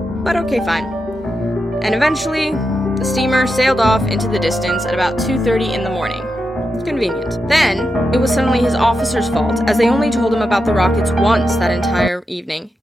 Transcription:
0.00 1.19 G1 medium
0.09 0.35 D2 soft
0.25 0.51 G4 soft
0.42 0.68 D5 medium
0.58 0.84 G5 medium
0.75 1.01 A#5 medium
0.91 1.17 D5 medium
1.07 1.23 G4 medium
1.24 2.49 A#1 medium
1.40 1.65 A#2 medium
1.56 1.81 G4 medium
1.72 1.98 D5 medium
1.88 2.14 G5 medium
2.03 2.30 D6 medium
2.20 2.46 D5 medium
2.37 2.53 G4 medium
2.52 3.80 C2 medium
2.69 2.95 G2 medium
2.85 3.11 G4 medium
3.01 3.28 C5 medium
3.18 3.44 G5 medium
3.34 3.61 D#6 medium
3.50 3.78 C5 medium
3.67 3.84 G4 medium
3.84 5.14 G#1 medium
4.01 4.28 G#2 medium
4.18 4.45 F4 medium
4.35 4.61 C5 medium
4.51 4.78 F5 medium
4.68 4.95 F6 medium
4.84 5.11 C5 medium
5.02 5.18 F4 medium
5.17 6.52 A1 medium
5.35 5.62 A2 medium
5.51 5.79 F#4 medium
5.67 5.96 C5 medium
5.85 6.13 F#5 medium
6.02 6.31 D#6 medium
6.20 6.49 C5 medium
6.37 6.56 F#4 medium
6.55 7.24 A#1 medium
6.73 7.02 A#2 soft
6.91 7.19 G4 soft
7.09 7.27 A#4 medium
7.26 7.94 A#1 medium
7.43 7.72 F2 soft
7.62 7.90 F4 soft
7.78 7.96 A#4 medium
7.94 9.27 D#1 medium
7.94 9.28 D#2 medium
7.94 8.23 D#5 medium
8.12 8.41 A#3 medium
8.12 8.40 A#4 medium
8.29 8.57 D#5 medium
8.47 8.75 A#3 medium
8.47 8.75 G5 medium
8.64 8.92 D#5 medium
8.81 9.09 A#4 medium
8.99 9.26 D#5 medium
9.16 9.33 A#3 medium
9.16 9.33 G5 medium
9.32 10.64 D2 medium
9.32 9.59 F5 medium
9.49 9.76 A#3 medium
9.49 9.76 A#4 medium
9.66 9.93 F5 medium
9.83 10.10 A#3 medium
9.83 10.10 A#5 medium
9.99 10.27 F5 medium
10.17 10.44 A#4 medium
10.33 10.61 F5 medium
10.50 10.67 A#3 medium
10.50 10.68 A#5 medium
10.66 11.95 D#1 medium
10.66 11.96 D#2 medium
10.66 10.94 D#5 medium
10.84 11.11 A#3 medium
10.84 11.11 A#4 medium
11.01 11.28 D#5 medium
11.17 11.44 A#3 medium
11.17 11.44 G5 medium
11.33 11.60 D#5 medium
11.49 11.76 A#4 medium
11.66 11.92 D#5 medium
11.82 11.99 A#3 medium
11.82 11.99 G5 medium
11.99 12.08 G1 medium
11.99 12.08 D#5 medium

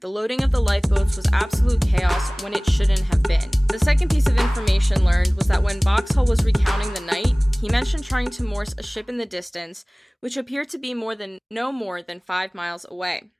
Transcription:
0.39 0.76 C#2 loud
0.39 kick loud
0.39 shaker medium
0.55 shaker medium
0.68 closed hi-hat medium
0.68 shaker medium
0.84 1.07 C#2 loud
0.84 kick loud
0.84 shaker medium
0.96 cross-stick medium
0.96 shaker medium
1.12 shaker medium
1.25 1.38 C2 loud
1.25 closed hi-hat medium
1.25 shaker medium
1.40 cross-stick loud
1.40 shaker medium
1.53 1.90 C#2 loud
1.53 kick loud
1.53 shaker medium
1.69 shaker medium
1.82 kick medium
1.82 closed hi-hat medium
1.82 shaker medium
1.98 2.08 C#2 medium
1.98 kick loud
1.98 cross-stick medium
1.98 shaker medium
2.10 cross-stick medium
2.10 clap medium
2.10 shaker medium
2.26 shaker medium
2.39 closed hi-hat medium
2.39 shaker medium
2.55 cross-stick loud
2.55 shaker medium
2.68 3.05 F#1 loud
2.68 kick loud
2.68 shaker medium
2.84 shaker medium
2.96 closed hi-hat medium
2.96 shaker medium
3.12 3.36 F#1 loud
3.12 kick loud
3.12 shaker medium
3.25 cross-stick medium
3.25 shaker medium
3.41 shaker medium
3.53 3.67 F#1 medium
3.53 closed hi-hat medium
3.53 shaker medium
3.69 cross-stick medium
3.69 shaker medium
3.82 4.06 G#1 loud
3.82 kick loud
3.82 shaker medium
3.98 shaker medium
4.10 kick medium
4.10 closed hi-hat medium
4.10 shaker medium
4.26 kick loud
4.26 cross-stick medium
4.26 shaker medium
4.39 cross-stick medium
4.39 clap medium
4.39 shaker medium
4.55 shaker medium
4.68 4.91 G#1 medium
4.68 closed hi-hat medium
4.68 shaker medium
4.84 shaker medium
4.96 5.33 C#2 loud
4.96 kick loud
4.96 shaker medium
5.12 shaker medium
5.25 closed hi-hat medium
5.25 shaker medium
5.41 5.65 C#2 loud
5.41 kick loud
5.41 shaker medium
5.53 cross-stick medium
5.53 shaker medium
5.69 shaker medium
5.82 5.95 C2 medium
5.82 closed hi-hat medium
5.82 shaker medium
5.98 cross-stick medium
5.98 shaker medium
6.10 6.47 C#2 loud
6.10 kick loud
6.10 shaker medium
6.26 shaker medium
6.39 kick loud
6.39 closed hi-hat medium
6.39 shaker medium
6.55 6.65 C#2 medium
6.55 kick loud
6.55 cross-stick medium
6.55 shaker medium
6.67 cross-stick medium
6.67 clap medium
6.67 shaker medium
6.83 shaker medium
6.96 closed hi-hat medium
6.96 shaker medium
7.12 cross-stick loud
7.12 shaker medium
7.24 7.62 F#1 loud
7.24 kick loud
7.24 shaker medium
7.41 shaker medium
7.53 closed hi-hat medium
7.53 shaker medium
7.69 7.93 F#1 loud
7.69 kick loud
7.69 shaker medium
7.82 cross-stick medium
7.82 shaker medium
7.98 shaker medium
8.10 8.24 F#1 medium
8.10 closed hi-hat medium
8.10 shaker medium
8.26 cross-stick loud
8.26 shaker medium
8.39 8.63 G#1 loud
8.39 shaker medium
8.55 shaker medium
8.67 kick medium
8.67 closed hi-hat medium
8.67 shaker medium
8.83 kick loud
8.83 cross-stick medium
8.83 shaker medium
8.96 cross-stick medium
8.96 clap medium
8.96 shaker medium
9.12 shaker medium
9.25 9.49 D#2 loud
9.25 kick medium
9.25 closed hi-hat medium
9.25 shaker medium
9.41 shaker medium

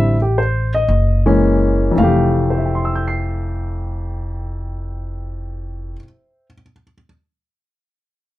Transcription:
0.00 0.85 A1 medium
0.00 0.15 D3 soft
0.00 0.15 G3 soft
0.00 0.15 C4 soft
0.00 0.16 E4 soft
0.00 0.20 E5 medium
0.22 0.37 G4 medium
0.38 0.72 C5 medium
0.74 1.23 D#5 medium
0.88 1.92 F#1 medium
1.26 1.93 E3 medium
1.26 1.93 G#3 medium
1.26 1.93 A#3 medium
1.26 1.94 C#4 medium
1.91 5.91 F2 medium
1.96 5.94 F1 medium
1.96 5.96 E3 medium
1.96 6.00 A3 medium
1.96 5.94 F5 medium
2.03 6.03 G4 medium
2.50 6.47 C5 soft
2.58 6.54 E5 soft
2.66 6.62 G5 soft
2.75 6.71 C6 soft
2.85 6.81 E6 soft
2.95 6.92 G6 soft
3.08 7.04 C7 soft

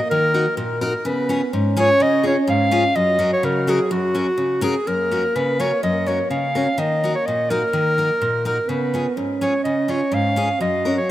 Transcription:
0.00 0.82 A#3 medium
0.10 0.46 D#3 medium
0.10 0.54 A#4 loud
0.34 0.45 D#4 soft
0.34 0.45 F#4 medium
0.34 0.45 A#4 soft
0.57 0.93 A#2 medium
0.57 0.80 A#4 medium
0.81 0.92 D#4 soft
0.81 0.93 F#4 medium
0.81 0.93 A#4 medium
0.81 1.09 A#4 medium
1.05 1.41 C#3 medium
1.05 1.55 B3 medium
1.05 1.51 B4 medium
1.29 1.40 C#4 medium
1.29 1.41 F4 soft
1.29 1.40 G#4 medium
1.53 1.89 G#2 medium
1.53 2.96 C#4 medium
1.77 1.88 C#4 medium
1.77 1.88 F4 medium
1.77 1.88 G#4 medium
1.77 2.04 C#5 loud
2.00 2.36 C#3 medium
2.00 2.26 D#5 loud
2.23 2.35 C#4 soft
2.23 2.35 F4 soft
2.23 2.35 G#4 medium
2.28 2.38 C#5 medium
2.47 2.84 G#2 medium
2.47 2.97 F5 medium
2.71 2.83 C#4 medium
2.71 2.83 F4 medium
2.71 2.83 G#4 medium
2.95 3.31 F#2 medium
2.95 4.60 F#3 medium
2.95 3.32 D#5 loud
3.19 3.30 C#4 medium
3.19 3.30 F#4 medium
3.19 3.30 A#4 soft
3.33 3.46 C#5 medium
3.43 3.79 C#3 medium
3.43 3.71 A#4 medium
3.67 3.78 C#4 medium
3.67 3.78 F#4 medium
3.67 3.91 G#4 medium
3.67 3.79 A#4 medium
3.91 4.27 F#2 medium
3.91 4.60 F#4 medium
4.15 4.26 C#4 medium
4.15 4.26 F#4 soft
4.15 4.26 A#4 medium
4.38 4.74 C#3 medium
4.61 4.73 C#4 medium
4.61 4.73 F#4 medium
4.61 4.89 G#4 medium
4.61 4.74 A#4 medium
4.86 5.23 F#2 medium
4.86 6.32 A#3 medium
4.86 5.38 A#4 loud
5.11 5.22 C#4 soft
5.11 5.23 F#4 soft
5.11 5.23 A#4 soft
5.36 5.71 C#3 medium
5.36 5.62 B4 medium
5.60 5.70 C#4 medium
5.60 5.70 F#4 medium
5.60 5.71 A#4 medium
5.60 5.83 C#5 medium
5.83 6.19 F#2 medium
5.83 6.09 D#5 medium
6.06 6.18 C#4 soft
6.06 6.18 F#4 soft
6.06 6.18 A#4 soft
6.06 6.30 C#5 medium
6.30 6.67 C#3 medium
6.30 6.81 C#4 medium
6.30 6.81 F5 medium
6.55 6.66 C#4 medium
6.55 6.66 F#4 medium
6.55 6.66 A#4 medium
6.78 7.14 D#3 medium
6.78 8.47 A#3 medium
6.78 7.15 D#5 medium
7.04 7.14 D#4 medium
7.04 7.14 F#4 soft
7.04 7.14 A#4 medium
7.15 7.28 C#5 medium
7.26 7.63 A#2 medium
7.26 7.52 D#5 medium
7.50 7.61 D#4 medium
7.50 7.61 F#4 soft
7.50 8.46 A#4 loud
7.50 7.62 A#4 medium
7.73 8.09 D#3 medium
7.98 8.09 D#4 soft
7.98 8.09 F#4 soft
7.98 8.09 A#4 soft
8.22 8.58 A#2 medium
8.45 8.57 D#4 medium
8.45 8.57 F#4 medium
8.45 8.57 A#4 soft
8.45 8.70 A#4 medium
8.67 9.06 C#3 medium
8.67 9.18 B3 medium
8.67 9.15 B4 medium
8.94 9.05 C#4 soft
8.94 9.05 F4 soft
8.94 9.05 G#4 medium
9.16 9.53 G#2 medium
9.16 10.62 C#4 medium
9.41 9.53 C#4 medium
9.41 9.53 F4 medium
9.41 9.53 G#4 soft
9.41 9.63 C#5 medium
9.64 10.01 C#3 medium
9.64 9.92 D#5 medium
9.88 10.00 C#4 soft
9.88 10.00 F4 medium
9.88 10.00 G#4 soft
9.88 10.16 C#5 medium
10.12 10.48 G#2 medium
10.12 10.61 F5 medium
10.36 10.48 C#4 medium
10.36 10.48 F4 soft
10.36 10.48 G#4 medium
10.60 10.97 F#2 medium
10.60 11.10 F#3 medium
10.60 10.95 D#5 medium
10.85 10.96 C#4 medium
10.85 10.96 F#4 soft
10.85 10.96 A#4 medium
10.98 11.10 C#5 medium

